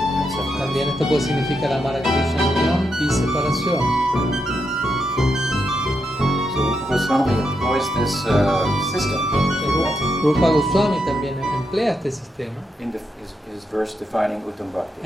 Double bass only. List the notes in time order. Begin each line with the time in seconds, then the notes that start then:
0.00 F#1
0.34 C#2
0.68 F#1
1.02 B1
1.36 F#1
1.70 B1
2.04 E2
2.39 E2
2.56 E2
3.09 B1
3.44 F#1
3.79 B1
4.14 B1
4.48 B1
4.83 B1
5.17 C2
5.52 G1
5.86 C2
6.20 F#1
6.55 C#2
6.90 F#1
7.26 G1
7.60 D2
7.95 G1
8.30 G1
8.64 G1
8.99 G1
9.33 F#1
9.67 C#2
10.01 F#1
10.35 B1
10.71 F#1
11.06 B1
11.41 B1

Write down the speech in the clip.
También esto puede significar amar a Krishna en unión y separación. So Rupa Goswami employs this uh, system, Rupa Goswami también emplea este sistema in the, his, his verse defining Uttam Bhakti.